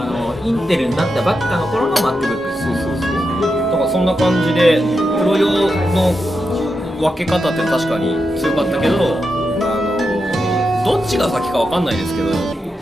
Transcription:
Already playing: F#2 C#4 A4 E5
0.13 C#3 C#5
0.36 A4
0.56 A3
0.92 D4
0.98 A2 C#4
1.41 B4
1.78 A3 C#4 G#4
2.23 C#5
2.60 E2
3.02 D5
3.39 A3 C#4 G#4 E5
4.17 B2 D#4
4.21 B4
4.59 C#5
4.95 A3 B3 D#4 D#5
5.35 B4
5.55 A4
5.61 B4
5.69 A4
5.73 F#2
6.49 A3 B3 D#4
7.27 E3 E4
7.59 C#5
7.67 B4
8.02 B3 E4 G#4
8.44 C#5
8.79 B2
9.23 D5
9.56 G#3 B3 E4
9.61 E5
9.99 A5
10.33 A2 F#4
11.11 B3 C#4 A4
11.91 E2 E4
12.33 D4

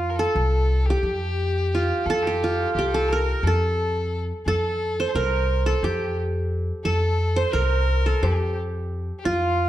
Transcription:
Already playing: F2 F4
0.10 A#4
0.16 A4
0.35 C2
0.85 G4
0.90 G4
1.03 F2
1.75 F4
2.06 F2 A4
2.10 A4
2.23 G4
2.27 G4
2.44 F4
2.74 C2 G4
2.79 G4
2.90 A4
2.94 A4
3.08 A#4
3.13 A#4
3.43 F2 A4
3.47 A4
4.46 F2 A4
5.00 C5
5.09 C5
5.15 C2 A#4
5.66 A4
5.83 F2 G4
6.85 F2 A4
7.36 C5
7.53 C2 A#4
8.06 A4
8.22 F2 G4
9.19 G4
9.24 F2 F4

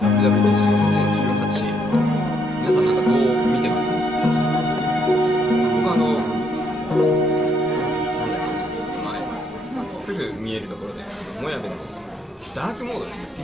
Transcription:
Already playing: G#2 G#3 C4 D#4 C5 G#5
0.44 G#4
0.81 D#3
1.19 C4
1.92 D#3 A#3 D#4 A#4 F#5
2.68 F#4
3.06 A#3
3.45 A#3
4.23 D#3 A#3 A#4
5.07 F#4
5.50 A#3
5.96 A#3
6.90 D#3 D#4 A#4 F#5
6.95 F#4
6.99 A#4 D#5

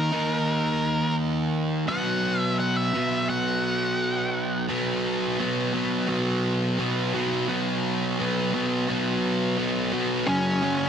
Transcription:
Already playing: D#3 A#3 D#4 A#4
0.12 D#3 A#3 D#4
1.88 B2 F#3 B3 F#5
2.40 E5
2.60 F#5
2.76 E5
2.94 B2 F#3 B3
3.30 F#5
4.69 B2 F#3 B3
5.39 B2 F#3 B3
5.74 B2 F#3 B3
6.08 B2 F#3 B3
6.79 B2 F#3 B3
7.14 B2 F#3 B3
7.48 B2 F#3 B3
8.19 B2 F#3 B3
8.53 B2 F#3 B3
8.88 B2 F#3 B3
9.58 B2 F#3 B3
9.92 B2 F#3 B3
10.27 F#2 C#3 F#3 C#4 C#5
10.62 F#2 C#3 F#3

